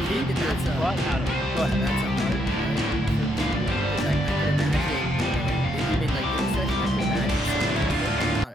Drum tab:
CC |x---x---x---x---|x---x---x---x---|x---x---x---x---|x---x---x---x-x-|
SD |----o-------o---|----o-------o---|----o-------o---|----o-------o---|
BD |------o-o-----o-|o-----o-o-----o-|o-----o-o-----o-|o-----o-o-----o-|

CC |x---x---x---x---|x---x-----------|x-x-x-x-x-x-x-x-|
SD |----o-------o---|----o---o-o-o-o-|----o-------o---|
BD |------o-o-----o-|o-----o-o-------|o------oo-------|